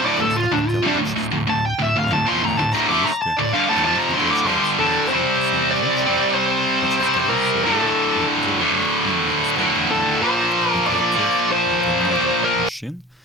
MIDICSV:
0, 0, Header, 1, 4, 480
1, 0, Start_track
1, 0, Key_signature, -1, "minor"
1, 0, Tempo, 634921
1, 37, Time_signature, 4, 2, 24, 8
1, 9592, End_track
2, 0, Start_track
2, 0, Title_t, "Lead electric guitar"
2, 0, Program_c, 0, 29
2, 40, Note_on_c, 0, 74, 105
2, 154, Note_on_c, 0, 69, 80
2, 155, Note_off_c, 0, 74, 0
2, 272, Note_off_c, 0, 69, 0
2, 276, Note_on_c, 0, 65, 94
2, 399, Note_off_c, 0, 65, 0
2, 399, Note_on_c, 0, 62, 54
2, 517, Note_off_c, 0, 62, 0
2, 517, Note_on_c, 0, 65, 108
2, 633, Note_off_c, 0, 65, 0
2, 658, Note_on_c, 0, 62, 89
2, 723, Note_off_c, 0, 62, 0
2, 1132, Note_on_c, 0, 81, 106
2, 1240, Note_off_c, 0, 81, 0
2, 1251, Note_on_c, 0, 79, 96
2, 1360, Note_off_c, 0, 79, 0
2, 1383, Note_on_c, 0, 76, 91
2, 1485, Note_off_c, 0, 76, 0
2, 1501, Note_on_c, 0, 77, 78
2, 1604, Note_off_c, 0, 77, 0
2, 1610, Note_on_c, 0, 81, 91
2, 1718, Note_off_c, 0, 81, 0
2, 1730, Note_on_c, 0, 84, 115
2, 1850, Note_off_c, 0, 84, 0
2, 1850, Note_on_c, 0, 82, 86
2, 1948, Note_off_c, 0, 82, 0
2, 1951, Note_on_c, 0, 81, 95
2, 2062, Note_off_c, 0, 81, 0
2, 2065, Note_on_c, 0, 82, 106
2, 2186, Note_off_c, 0, 82, 0
2, 2189, Note_on_c, 0, 86, 125
2, 2304, Note_off_c, 0, 86, 0
2, 2307, Note_on_c, 0, 82, 88
2, 2426, Note_off_c, 0, 82, 0
2, 2433, Note_on_c, 0, 81, 98
2, 2546, Note_on_c, 0, 74, 64
2, 2549, Note_off_c, 0, 81, 0
2, 2665, Note_off_c, 0, 74, 0
2, 2667, Note_on_c, 0, 77, 76
2, 2786, Note_off_c, 0, 77, 0
2, 2789, Note_on_c, 0, 81, 103
2, 2899, Note_off_c, 0, 81, 0
2, 2908, Note_on_c, 0, 81, 102
2, 3016, Note_off_c, 0, 81, 0
2, 3016, Note_on_c, 0, 82, 103
2, 3130, Note_off_c, 0, 82, 0
2, 3133, Note_on_c, 0, 84, 122
2, 3259, Note_off_c, 0, 84, 0
2, 3263, Note_on_c, 0, 86, 114
2, 3372, Note_off_c, 0, 86, 0
2, 3375, Note_on_c, 0, 84, 88
2, 3524, Note_off_c, 0, 84, 0
2, 3624, Note_on_c, 0, 69, 83
2, 3841, Note_off_c, 0, 69, 0
2, 3844, Note_on_c, 0, 72, 117
2, 4308, Note_off_c, 0, 72, 0
2, 4314, Note_on_c, 0, 74, 105
2, 4795, Note_off_c, 0, 74, 0
2, 4798, Note_on_c, 0, 72, 92
2, 5510, Note_on_c, 0, 70, 87
2, 5558, Note_off_c, 0, 72, 0
2, 5770, Note_off_c, 0, 70, 0
2, 5773, Note_on_c, 0, 69, 84
2, 6233, Note_off_c, 0, 69, 0
2, 7493, Note_on_c, 0, 69, 82
2, 7726, Note_on_c, 0, 72, 107
2, 7731, Note_off_c, 0, 69, 0
2, 8097, Note_off_c, 0, 72, 0
2, 8097, Note_on_c, 0, 70, 107
2, 8215, Note_off_c, 0, 70, 0
2, 8219, Note_on_c, 0, 74, 124
2, 8702, Note_off_c, 0, 74, 0
2, 8706, Note_on_c, 0, 72, 102
2, 9382, Note_off_c, 0, 72, 0
2, 9407, Note_on_c, 0, 70, 93
2, 9592, Note_off_c, 0, 70, 0
2, 9592, End_track
3, 0, Start_track
3, 0, Title_t, "Distorted electric guitar"
3, 0, Program_c, 1, 30
3, 24, Note_on_c, 1, 38, 117
3, 32, Note_on_c, 1, 45, 114
3, 141, Note_off_c, 1, 45, 0
3, 143, Note_off_c, 1, 38, 0
3, 150, Note_on_c, 1, 45, 82
3, 151, Note_on_c, 1, 38, 67
3, 345, Note_off_c, 1, 38, 0
3, 345, Note_off_c, 1, 45, 0
3, 391, Note_on_c, 1, 38, 66
3, 399, Note_on_c, 1, 45, 80
3, 585, Note_off_c, 1, 38, 0
3, 589, Note_off_c, 1, 45, 0
3, 625, Note_on_c, 1, 48, 94
3, 632, Note_on_c, 1, 55, 99
3, 743, Note_off_c, 1, 48, 0
3, 746, Note_off_c, 1, 55, 0
3, 750, Note_on_c, 1, 38, 69
3, 754, Note_on_c, 1, 45, 79
3, 867, Note_off_c, 1, 38, 0
3, 870, Note_off_c, 1, 45, 0
3, 876, Note_on_c, 1, 38, 69
3, 880, Note_on_c, 1, 45, 65
3, 985, Note_off_c, 1, 38, 0
3, 990, Note_off_c, 1, 45, 0
3, 994, Note_on_c, 1, 38, 72
3, 999, Note_on_c, 1, 45, 64
3, 1102, Note_off_c, 1, 45, 0
3, 1106, Note_off_c, 1, 38, 0
3, 1111, Note_on_c, 1, 45, 76
3, 1115, Note_on_c, 1, 38, 63
3, 1305, Note_off_c, 1, 45, 0
3, 1307, Note_off_c, 1, 38, 0
3, 1352, Note_on_c, 1, 38, 73
3, 1355, Note_on_c, 1, 45, 75
3, 1473, Note_off_c, 1, 38, 0
3, 1475, Note_off_c, 1, 45, 0
3, 1481, Note_on_c, 1, 38, 61
3, 1484, Note_on_c, 1, 45, 75
3, 1585, Note_off_c, 1, 38, 0
3, 1590, Note_off_c, 1, 45, 0
3, 1594, Note_on_c, 1, 38, 64
3, 1599, Note_on_c, 1, 45, 70
3, 1709, Note_off_c, 1, 38, 0
3, 1712, Note_on_c, 1, 46, 101
3, 1717, Note_off_c, 1, 45, 0
3, 1721, Note_on_c, 1, 53, 106
3, 1826, Note_off_c, 1, 46, 0
3, 1830, Note_off_c, 1, 53, 0
3, 1842, Note_on_c, 1, 45, 81
3, 1843, Note_on_c, 1, 38, 63
3, 1948, Note_off_c, 1, 38, 0
3, 1950, Note_off_c, 1, 45, 0
3, 1957, Note_on_c, 1, 38, 67
3, 1959, Note_on_c, 1, 45, 77
3, 2065, Note_off_c, 1, 38, 0
3, 2074, Note_on_c, 1, 38, 90
3, 2076, Note_off_c, 1, 45, 0
3, 2084, Note_on_c, 1, 45, 103
3, 2186, Note_off_c, 1, 38, 0
3, 2192, Note_off_c, 1, 45, 0
3, 2205, Note_on_c, 1, 50, 88
3, 2209, Note_on_c, 1, 57, 107
3, 2312, Note_off_c, 1, 50, 0
3, 2314, Note_off_c, 1, 57, 0
3, 2563, Note_on_c, 1, 45, 77
3, 2564, Note_on_c, 1, 38, 71
3, 2672, Note_off_c, 1, 38, 0
3, 2675, Note_on_c, 1, 43, 88
3, 2677, Note_off_c, 1, 45, 0
3, 2680, Note_on_c, 1, 50, 110
3, 2787, Note_off_c, 1, 43, 0
3, 2789, Note_off_c, 1, 50, 0
3, 2794, Note_on_c, 1, 38, 80
3, 2804, Note_on_c, 1, 45, 98
3, 2906, Note_off_c, 1, 38, 0
3, 2911, Note_off_c, 1, 45, 0
3, 2912, Note_on_c, 1, 41, 89
3, 2916, Note_on_c, 1, 48, 93
3, 2918, Note_on_c, 1, 53, 88
3, 3145, Note_off_c, 1, 41, 0
3, 3147, Note_off_c, 1, 48, 0
3, 3148, Note_off_c, 1, 53, 0
3, 3155, Note_on_c, 1, 45, 101
3, 3156, Note_on_c, 1, 38, 91
3, 3164, Note_on_c, 1, 50, 91
3, 3379, Note_off_c, 1, 38, 0
3, 3379, Note_off_c, 1, 50, 0
3, 3382, Note_on_c, 1, 43, 78
3, 3386, Note_off_c, 1, 45, 0
3, 3389, Note_on_c, 1, 50, 98
3, 3390, Note_on_c, 1, 55, 88
3, 3620, Note_off_c, 1, 43, 0
3, 3623, Note_off_c, 1, 50, 0
3, 3624, Note_off_c, 1, 55, 0
3, 3625, Note_on_c, 1, 38, 99
3, 3629, Note_on_c, 1, 45, 93
3, 3632, Note_on_c, 1, 50, 103
3, 3858, Note_off_c, 1, 38, 0
3, 3861, Note_on_c, 1, 48, 102
3, 3863, Note_off_c, 1, 45, 0
3, 3865, Note_off_c, 1, 50, 0
3, 3878, Note_on_c, 1, 55, 106
3, 3887, Note_on_c, 1, 60, 97
3, 4567, Note_off_c, 1, 60, 0
3, 4572, Note_off_c, 1, 48, 0
3, 4576, Note_on_c, 1, 60, 87
3, 4581, Note_off_c, 1, 55, 0
3, 4593, Note_on_c, 1, 55, 88
3, 4600, Note_on_c, 1, 48, 71
3, 5289, Note_off_c, 1, 48, 0
3, 5290, Note_off_c, 1, 60, 0
3, 5298, Note_off_c, 1, 55, 0
3, 5298, Note_on_c, 1, 48, 69
3, 5308, Note_on_c, 1, 55, 80
3, 5320, Note_on_c, 1, 60, 77
3, 5771, Note_off_c, 1, 48, 0
3, 5776, Note_off_c, 1, 55, 0
3, 5782, Note_off_c, 1, 60, 0
3, 5783, Note_on_c, 1, 38, 96
3, 5794, Note_on_c, 1, 45, 106
3, 5808, Note_on_c, 1, 50, 110
3, 6494, Note_off_c, 1, 38, 0
3, 6497, Note_off_c, 1, 50, 0
3, 6500, Note_off_c, 1, 45, 0
3, 6506, Note_on_c, 1, 50, 82
3, 6516, Note_on_c, 1, 45, 89
3, 6529, Note_on_c, 1, 38, 74
3, 7216, Note_off_c, 1, 50, 0
3, 7221, Note_off_c, 1, 45, 0
3, 7222, Note_off_c, 1, 38, 0
3, 7231, Note_on_c, 1, 38, 74
3, 7244, Note_on_c, 1, 45, 67
3, 7252, Note_on_c, 1, 50, 67
3, 7699, Note_off_c, 1, 38, 0
3, 7705, Note_off_c, 1, 45, 0
3, 7709, Note_off_c, 1, 50, 0
3, 7722, Note_on_c, 1, 46, 106
3, 7733, Note_on_c, 1, 53, 115
3, 7743, Note_on_c, 1, 58, 102
3, 8431, Note_off_c, 1, 58, 0
3, 8434, Note_on_c, 1, 58, 84
3, 8449, Note_off_c, 1, 53, 0
3, 8452, Note_on_c, 1, 53, 91
3, 8456, Note_off_c, 1, 46, 0
3, 8459, Note_on_c, 1, 46, 69
3, 9141, Note_off_c, 1, 58, 0
3, 9145, Note_off_c, 1, 46, 0
3, 9150, Note_off_c, 1, 53, 0
3, 9154, Note_on_c, 1, 46, 80
3, 9165, Note_on_c, 1, 53, 69
3, 9174, Note_on_c, 1, 58, 75
3, 9592, Note_off_c, 1, 46, 0
3, 9592, Note_off_c, 1, 53, 0
3, 9592, Note_off_c, 1, 58, 0
3, 9592, End_track
4, 0, Start_track
4, 0, Title_t, "Muted distorted electric guitar strokes"
4, 2332, Note_on_c, 9, 29, 57
4, 2407, Note_off_c, 9, 29, 0
4, 9592, End_track
0, 0, End_of_file